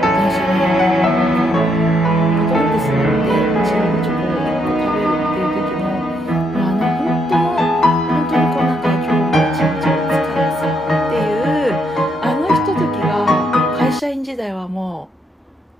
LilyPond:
<<
  \new Staff \with { instrumentName = "Harmonium" } { \time 3/4 \key e \major \tempo 4 = 117 << { e''2.~ | e''2. | dis''2.~ | dis''2. |
e''2.~ | e''2. | dis''2.~ | dis''2.~ |
dis''2. | } \\ { <cis' a''>2.~ | <cis' a''>2. | <b b'>2.~ | <b b'>2. |
<b gis'>2.~ | <b gis'>2. | <cis' ais'>2.~ | <cis' ais'>2. |
<b gis'>2. | } >> }
  \new Staff \with { instrumentName = "Grand piano" } { \time 3/4 \key e \major a'4. fis''8 e''4 | cis''4 b'4 a'4 | r8 b'8 gis'2 | fis'2 r4 |
r4 fis''4 gis''8 a''8 | b''4 fis''4. r8 | g''2. | dis''2 c'''4 |
b''4. cis'''8 dis'''4 | }
  \new Staff \with { instrumentName = "Grand piano" } { \time 3/4 \key e \major \tuplet 3/2 { a,,8 e,8 cis'8 e,8 e'8 e,8 dis,8 e,8 e'8 } | \tuplet 3/2 { a,,8 e,8 cis'8 e,8 e'8 e,8 dis,8 e,8 e'8 } | \tuplet 3/2 { b,,8 fis,8 b8 fis,8 dis'8 fis,8 e,8 fis,8 dis'8 } | \tuplet 3/2 { b,,8 fis,8 b8 fis,8 dis'8 fis,8 e,8 fis,8 dis'8 } |
e,8 b8 gis'8 fis''8 b'8 gis'8 | e,8 b8 gis'8 fis''8 b'8 gis'8 | dis,8 cis'8 ais'8 dis''8 cis''8 ais'8 | dis,8 cis'8 ais'8 dis''8 cis''8 ais'8 |
gis,8 b8 gis'8 dis''8 b'8 gis'8 | }
  \new Staff \with { instrumentName = "Viola" } { \time 3/4 \key e \major cis'2 b4 | a4 gis4 a4~ | a2 b8 cis'8 | dis'2~ dis'8 r8 |
b8 b8 b8 b8 b8 b8 | b8 b8 b8 b8 b8 b8 | cis'8 cis'8 cis'8 cis'8 cis'8 cis'8 | cis'8 cis'8 cis'8 cis'8 cis'8 cis'8 |
b8 b8 b8 b8 b8 b8 | }
  \new Staff \with { instrumentName = "Cello" } { \clef bass \time 3/4 \key e \major fis2. | e2 dis8 cis8 | dis8 dis8 fis8 e8 dis4 | dis2~ dis8 r8 |
e8 e8 e8 e8 e8 e8 | e8 e8 e8 e8 e8 e8 | dis8 dis8 dis8 dis8 dis8 dis8 | dis8 dis8 dis8 dis8 dis8 dis8 |
dis8 dis8 dis8 dis8 dis8 dis8 | }
>>